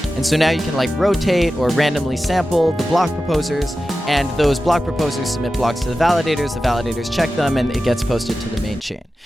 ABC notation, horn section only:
X:1
M:4/4
L:1/8
Q:"Swing 16ths" 1/4=109
K:Eb
V:1 name="Horn section"
[E,G,DG]6- [E,G,DG] z | [F,A,EA]6- [F,A,EA] z | [A,_CF_c]6- [A,CFc] z | [B,DGd]6- [B,DGd] z |]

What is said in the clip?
And so now you can like rotate or randomly sample the block proposers and those block proposers submit blocks to the validators, the validators check them, and it gets posted to the main chain.